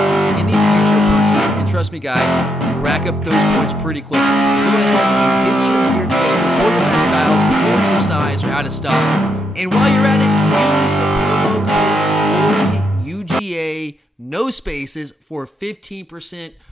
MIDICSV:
0, 0, Header, 1, 2, 480
1, 0, Start_track
1, 0, Key_signature, -3, "minor"
1, 0, Tempo, 696864
1, 1493, Time_signature, 4, 2, 24, 8
1, 9224, End_track
2, 0, Start_track
2, 0, Title_t, "Distorted electric guitar"
2, 0, Program_c, 0, 30
2, 0, Note_on_c, 0, 43, 88
2, 0, Note_on_c, 0, 50, 111
2, 0, Note_on_c, 0, 55, 106
2, 198, Note_off_c, 0, 43, 0
2, 199, Note_off_c, 0, 50, 0
2, 200, Note_off_c, 0, 55, 0
2, 207, Note_on_c, 0, 36, 80
2, 207, Note_on_c, 0, 43, 75
2, 358, Note_off_c, 0, 36, 0
2, 361, Note_on_c, 0, 44, 103
2, 364, Note_off_c, 0, 43, 0
2, 367, Note_on_c, 0, 51, 102
2, 371, Note_on_c, 0, 56, 118
2, 922, Note_off_c, 0, 44, 0
2, 925, Note_off_c, 0, 51, 0
2, 927, Note_off_c, 0, 56, 0
2, 927, Note_on_c, 0, 36, 91
2, 931, Note_on_c, 0, 43, 108
2, 996, Note_off_c, 0, 36, 0
2, 998, Note_off_c, 0, 43, 0
2, 1004, Note_on_c, 0, 36, 65
2, 1006, Note_on_c, 0, 43, 81
2, 1260, Note_off_c, 0, 36, 0
2, 1261, Note_off_c, 0, 43, 0
2, 1483, Note_on_c, 0, 41, 98
2, 1488, Note_on_c, 0, 48, 112
2, 1636, Note_off_c, 0, 41, 0
2, 1638, Note_off_c, 0, 48, 0
2, 1645, Note_on_c, 0, 41, 71
2, 1647, Note_on_c, 0, 48, 76
2, 1787, Note_off_c, 0, 41, 0
2, 1792, Note_off_c, 0, 48, 0
2, 1795, Note_on_c, 0, 41, 69
2, 1800, Note_on_c, 0, 48, 74
2, 1933, Note_off_c, 0, 41, 0
2, 1936, Note_off_c, 0, 48, 0
2, 1963, Note_on_c, 0, 41, 78
2, 1968, Note_on_c, 0, 48, 89
2, 2220, Note_off_c, 0, 41, 0
2, 2222, Note_off_c, 0, 48, 0
2, 2277, Note_on_c, 0, 44, 88
2, 2281, Note_on_c, 0, 51, 113
2, 2284, Note_on_c, 0, 56, 107
2, 2442, Note_off_c, 0, 44, 0
2, 2445, Note_off_c, 0, 51, 0
2, 2446, Note_off_c, 0, 56, 0
2, 2448, Note_on_c, 0, 41, 55
2, 2450, Note_on_c, 0, 48, 74
2, 2702, Note_off_c, 0, 41, 0
2, 2704, Note_off_c, 0, 48, 0
2, 2845, Note_on_c, 0, 49, 101
2, 2850, Note_on_c, 0, 56, 96
2, 2853, Note_on_c, 0, 61, 115
2, 3399, Note_off_c, 0, 49, 0
2, 3402, Note_on_c, 0, 48, 100
2, 3404, Note_off_c, 0, 56, 0
2, 3407, Note_on_c, 0, 55, 119
2, 3409, Note_off_c, 0, 61, 0
2, 3411, Note_on_c, 0, 60, 109
2, 4035, Note_off_c, 0, 48, 0
2, 4037, Note_off_c, 0, 55, 0
2, 4040, Note_off_c, 0, 60, 0
2, 4046, Note_on_c, 0, 41, 65
2, 4050, Note_on_c, 0, 48, 71
2, 4191, Note_off_c, 0, 48, 0
2, 4199, Note_on_c, 0, 48, 88
2, 4205, Note_off_c, 0, 41, 0
2, 4208, Note_on_c, 0, 55, 111
2, 4209, Note_on_c, 0, 60, 101
2, 4363, Note_off_c, 0, 48, 0
2, 4367, Note_off_c, 0, 55, 0
2, 4368, Note_off_c, 0, 60, 0
2, 4374, Note_on_c, 0, 41, 79
2, 4379, Note_on_c, 0, 48, 94
2, 4521, Note_off_c, 0, 41, 0
2, 4523, Note_off_c, 0, 48, 0
2, 4529, Note_on_c, 0, 46, 86
2, 4536, Note_on_c, 0, 53, 106
2, 4676, Note_off_c, 0, 46, 0
2, 4679, Note_on_c, 0, 43, 86
2, 4680, Note_off_c, 0, 53, 0
2, 4683, Note_on_c, 0, 50, 105
2, 4760, Note_off_c, 0, 43, 0
2, 4761, Note_off_c, 0, 50, 0
2, 4764, Note_on_c, 0, 51, 99
2, 4768, Note_on_c, 0, 58, 103
2, 4844, Note_off_c, 0, 51, 0
2, 4846, Note_off_c, 0, 58, 0
2, 4847, Note_on_c, 0, 41, 95
2, 4853, Note_on_c, 0, 48, 93
2, 4997, Note_off_c, 0, 41, 0
2, 5000, Note_off_c, 0, 48, 0
2, 5008, Note_on_c, 0, 44, 90
2, 5011, Note_on_c, 0, 51, 99
2, 5156, Note_off_c, 0, 44, 0
2, 5157, Note_off_c, 0, 51, 0
2, 5165, Note_on_c, 0, 41, 100
2, 5168, Note_on_c, 0, 48, 119
2, 5243, Note_off_c, 0, 41, 0
2, 5244, Note_off_c, 0, 48, 0
2, 5249, Note_on_c, 0, 46, 83
2, 5253, Note_on_c, 0, 53, 100
2, 5326, Note_off_c, 0, 46, 0
2, 5328, Note_off_c, 0, 53, 0
2, 5333, Note_on_c, 0, 36, 93
2, 5337, Note_on_c, 0, 43, 116
2, 5480, Note_off_c, 0, 36, 0
2, 5481, Note_off_c, 0, 43, 0
2, 5493, Note_on_c, 0, 36, 66
2, 5494, Note_on_c, 0, 43, 73
2, 5640, Note_off_c, 0, 36, 0
2, 5642, Note_off_c, 0, 43, 0
2, 5648, Note_on_c, 0, 36, 72
2, 5650, Note_on_c, 0, 43, 73
2, 5778, Note_off_c, 0, 36, 0
2, 5779, Note_off_c, 0, 43, 0
2, 5818, Note_on_c, 0, 36, 77
2, 5819, Note_on_c, 0, 43, 83
2, 6065, Note_off_c, 0, 36, 0
2, 6066, Note_off_c, 0, 43, 0
2, 6126, Note_on_c, 0, 39, 100
2, 6129, Note_on_c, 0, 46, 112
2, 6134, Note_on_c, 0, 51, 107
2, 6285, Note_off_c, 0, 39, 0
2, 6286, Note_off_c, 0, 46, 0
2, 6289, Note_off_c, 0, 51, 0
2, 6292, Note_on_c, 0, 36, 60
2, 6298, Note_on_c, 0, 43, 67
2, 6542, Note_off_c, 0, 36, 0
2, 6545, Note_off_c, 0, 43, 0
2, 6690, Note_on_c, 0, 44, 98
2, 6695, Note_on_c, 0, 51, 105
2, 6700, Note_on_c, 0, 56, 103
2, 7245, Note_off_c, 0, 44, 0
2, 7247, Note_off_c, 0, 51, 0
2, 7247, Note_on_c, 0, 43, 109
2, 7249, Note_off_c, 0, 56, 0
2, 7249, Note_on_c, 0, 50, 106
2, 7256, Note_on_c, 0, 55, 119
2, 7875, Note_off_c, 0, 43, 0
2, 7876, Note_off_c, 0, 50, 0
2, 7879, Note_off_c, 0, 55, 0
2, 7886, Note_on_c, 0, 36, 76
2, 7888, Note_on_c, 0, 43, 71
2, 8038, Note_off_c, 0, 36, 0
2, 8040, Note_on_c, 0, 44, 97
2, 8043, Note_off_c, 0, 43, 0
2, 8046, Note_on_c, 0, 51, 98
2, 8049, Note_on_c, 0, 56, 105
2, 8598, Note_off_c, 0, 44, 0
2, 8601, Note_off_c, 0, 51, 0
2, 8602, Note_off_c, 0, 56, 0
2, 8603, Note_on_c, 0, 36, 95
2, 8607, Note_on_c, 0, 43, 104
2, 8681, Note_off_c, 0, 36, 0
2, 8683, Note_off_c, 0, 43, 0
2, 8692, Note_on_c, 0, 36, 69
2, 8693, Note_on_c, 0, 43, 70
2, 8941, Note_off_c, 0, 36, 0
2, 8942, Note_off_c, 0, 43, 0
2, 9163, Note_on_c, 0, 41, 103
2, 9172, Note_on_c, 0, 48, 112
2, 9224, Note_off_c, 0, 41, 0
2, 9224, Note_off_c, 0, 48, 0
2, 9224, End_track
0, 0, End_of_file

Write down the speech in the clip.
on any future purchase. And trust me, guys, you rack up those points pretty quickly. So go ahead and get your gear today before the best styles, before your size are out of stock. And while you're at it, use the promo code GLORYUGA, no spaces, for 15%